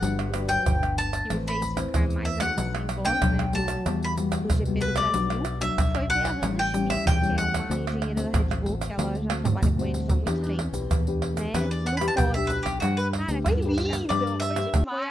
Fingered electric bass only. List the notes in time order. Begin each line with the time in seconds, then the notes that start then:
0.02 G1
0.66 G1
1.31 A1
1.95 E2
2.58 B1
3.23 B1
3.86 E2
4.51 C2
5.14 B1
5.78 B1
6.42 A1
7.06 E2
7.70 D2
8.33 A1
8.98 D2
9.62 D2
10.26 E2
10.73 B1
10.91 E2
11.54 E2
12.19 B1
12.65 B1
12.82 G2
13.28 D2
13.46 G2
14.10 G2
14.74 D2